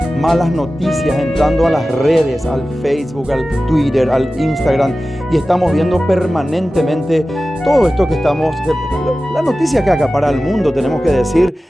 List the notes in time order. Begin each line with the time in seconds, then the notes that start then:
Already playing: B2 B4 D5
0.00 E2 E3 B3 D#4, kick, closed hi-hat, shaker
0.04 D#5
0.26 C#2 C#3 G#4 B4 D#5, kick, cross-stick, closed hi-hat, shaker
0.54 closed hi-hat, shaker
0.81 E3 B3 D#4 D#5, closed hi-hat
1.08 C#5, kick, closed hi-hat, shaker
1.32 A1 A2 G3 E4 G4, kick, cross-stick, closed hi-hat, shaker
1.36 C#4 E4 B4 C#5
1.61 E2 G3 C#4 E4, closed hi-hat, shaker
1.81 G#4
1.88 A4, closed hi-hat, shaker
2.16 C#2, cross-stick, shaker
2.40 D2 D3 A3 B3 F#4 A4, shaker
2.45 B4 E5
2.70 A3 B3 F#4, shaker
2.98 shaker
3.24 A1 A#4, shaker
3.50 A1 A2 A3 B3 F#4, shaker
3.57 B4
3.78 A1, shaker
3.82 D5
4.04 A3 B3 F#4 A4 B4 E5
4.11 E5
4.32 shaker
4.37 F5
4.56 B1 B2 A3 D#4 F#4 A4, shaker
4.60 C#5 D#5
4.65 F#5
4.86 A3 D#4 F#4, shaker
4.91 D#5
5.20 B4
5.39 F#2, shaker
5.44 C#5
5.66 F#2 F#3 A3 D#4 F#4, shaker
5.73 D#5
5.93 F#2, shaker
5.98 B4
6.21 A3 D#4 F#4, shaker
6.48 shaker
6.71 E2 G4 B4 D5, shaker
6.75 E3 D4 G4 B4 F#5
7.02 shaker
7.29 D4 G4 B4
7.35 A5
7.55 B1, shaker
7.59 F#5
7.82 B1 B2, shaker
7.89 G5
8.09 B1 D4 G4 B4, shaker
8.14 G#5
8.42 A5
8.64 B5, shaker
8.88 D2 D3 C4 F#4 A4 C5, shaker
8.93 E5 F#5 C6
9.18 B5, shaker
9.45 C4 F#4 A4, shaker
9.51 A5
9.71 A1, shaker
9.76 G5
9.98 A1 A2, shaker
10.06 F#5
10.25 A1 C4 F#4 A4, shaker
10.30 E5
10.59 C#5
10.79 B3 F#4 A4 C5 E5 F#5, shaker
10.84 C5
11.03 G1 G3 A4 B4, kick, closed hi-hat, shaker
11.08 D5 F#5
11.13 B4
11.34 B3 F#4 A4, closed hi-hat, shaker